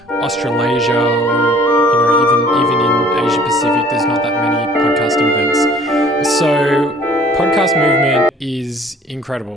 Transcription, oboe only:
0.09 A#4
0.50 A#4
0.90 A#4
1.28 A#4
1.67 A#4
2.06 A#4
2.46 A4
2.86 A4
3.22 A4
3.60 A#4
3.98 A#4
4.35 A#4
4.74 A4
5.10 A4
5.48 A4
5.86 A4
6.24 A4
6.64 A4
7.01 A4
7.39 A4
7.76 A4
8.13 A4

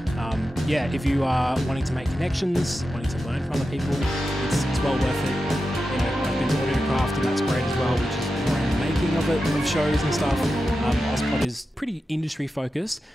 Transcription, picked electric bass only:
0.07 F1
0.31 F1
0.56 F1
0.81 F1
1.06 F1
1.31 F1
1.56 F1
1.81 F1
2.06 F1
2.55 F1
2.79 F1
3.04 F1
3.28 F1
3.53 F1
3.78 F1
4.03 G1
4.52 C2
4.77 G1
5.01 G1
5.25 G1
5.49 G1
5.75 G1
5.99 G1
6.24 G1
6.48 G1
6.74 D2
6.98 G1
7.22 G2
7.47 F1
7.73 F1
7.97 G1
8.46 C2
8.71 G1
8.96 G1
9.20 G1
9.44 G1
9.69 G1
9.94 G1
10.18 G1
10.43 G1
10.67 D2
10.92 D2
11.17 D2
11.42 C#2

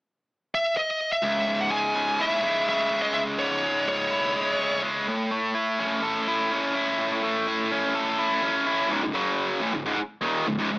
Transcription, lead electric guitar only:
0.55 E5
0.77 D#5
1.12 E5
1.61 F#5
1.71 G#5
2.21 E5
2.69 E5
3.02 D#5
3.14 E5
3.39 C#5
3.89 C#5

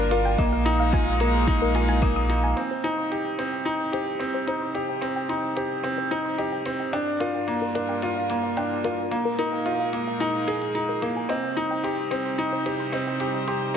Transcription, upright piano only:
Already playing: A#3 D4 F4
0.11 F4
0.38 A#3
0.65 D#4
0.93 F4
1.20 A#3
1.47 D#4
1.75 F4
2.02 A#3
2.29 D#4
2.57 C4
2.84 D#4
3.11 G4
3.39 C4
3.65 D#4
3.92 G4
4.20 C4
4.47 D#4
4.75 G4
5.01 C4
5.29 D#4
5.56 G4
5.84 C4
6.11 D#4
6.38 G4
6.66 C4
6.93 D4
7.20 F4
7.48 A#3
7.75 D4
8.03 F4
8.30 A#3
8.57 D4
8.85 F4
9.11 A#3
9.39 D#4
9.66 F4
9.93 A#3
10.20 D#4
10.47 G#4
10.75 D#4
11.02 A#3
11.29 C4
11.57 D#4
11.84 G4
12.11 C4
12.38 D#4
12.66 G4
12.92 C4
13.20 G4
13.48 G4

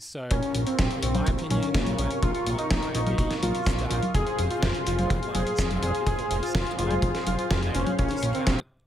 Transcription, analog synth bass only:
0.31 A#1
0.55 A#1
0.79 A#1
1.03 A#1
1.28 A#1
1.51 A#1
1.74 A#1
1.99 A#1
2.23 A#1
2.47 A#1
2.71 A#1
2.95 A#1
3.18 A#1
3.43 A#1
3.66 A#1
3.91 A#1
4.15 F1
4.39 F1
4.63 F1
4.87 F1
5.10 F1
5.35 F1
5.58 F1
5.83 F1
6.07 F1
6.31 F1
6.55 F1
6.79 F1
7.02 F1
7.27 F1
7.51 F1
7.75 F1
7.99 A#1
8.23 A#1
8.47 A#1

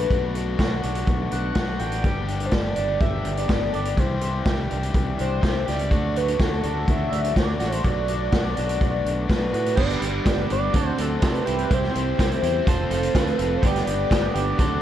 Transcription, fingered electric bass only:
0.10 B1
0.60 B1
0.84 B1
1.07 B1
1.32 B1
1.56 B1
1.80 A1
2.04 G1
2.53 G1
2.78 G1
3.01 G1
3.26 G1
3.49 G1
3.74 G1
3.98 C2
4.46 C2
4.72 C2
4.94 C2
5.20 C2
5.43 C2
5.68 C#2
5.91 D2
6.40 D2
6.64 D2
6.88 D2
7.12 D2
7.36 D2
7.61 A1
7.85 B1
8.33 B1
8.58 B1
8.82 B1
9.05 B1
9.30 B1
9.53 A2
9.78 G1
10.01 G1
10.26 G1
10.51 G1
10.75 D2
10.99 D2
11.23 C3
11.47 C2
11.72 C2
11.95 C2
12.20 C2
12.43 E2
12.67 F1
12.91 F1
13.15 D2
13.39 F1
13.64 G1
13.87 G1
14.12 G1
14.35 G1
14.59 D2

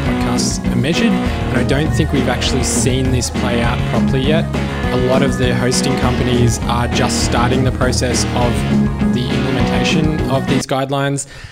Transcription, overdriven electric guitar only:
0.05 B2 F#3 B3
0.36 B2 F#3
0.65 B2 F#3
0.93 B2 F#3 B3
1.24 D#2 A#2 D#3
1.54 D#2 A#2
1.84 D#2 A#2
2.13 D#2 A#2 D#3
2.46 D#2 A#2 D#3
2.75 D#2 A#2
3.05 D#2 A#2
3.35 D#2 A#2 D#3
3.65 C#3 G#3 C#4
3.96 C#3 G#3
4.25 C#3 G#3
4.54 C#3 G#3 C#4
4.83 B2 F#3 B3
5.13 B2 F#3
5.42 B2 F#3
5.72 B2 F#3 B3
6.01 D#2 A#2 D#3
6.32 D#2 A#2
6.61 D#2 A#2
6.92 D#2 A#2 D#3
7.21 D#2 A#2 D#3
7.52 D#2 A#2
7.81 D#2 A#2
8.10 D#2 A#2 D#3
8.41 C#3 G#3 C#4
8.70 C#3 G#3
9.00 C#3 G#3
9.30 C#3 G#3 C#4
9.59 B2 F#3 B3
9.89 B2 F#3
10.18 B2 F#3
10.48 B2 F#3 B3

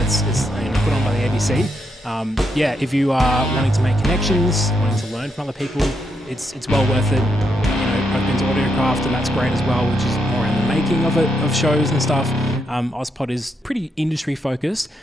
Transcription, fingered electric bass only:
Already playing: G#1
0.36 C1
0.76 G#1
3.20 D#2
3.63 G#1
4.05 G#1
6.70 G#1
7.64 C1

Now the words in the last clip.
It's it's you know put on by the ABC um, yeah, if you are wanting to make connections, wanting to learn from other people, it's it's well worth it. You know, I've been to Audiocraft and that's great as well, which is more around the making of it, of shows and stuff. Um, Ozpod is pretty industry focused.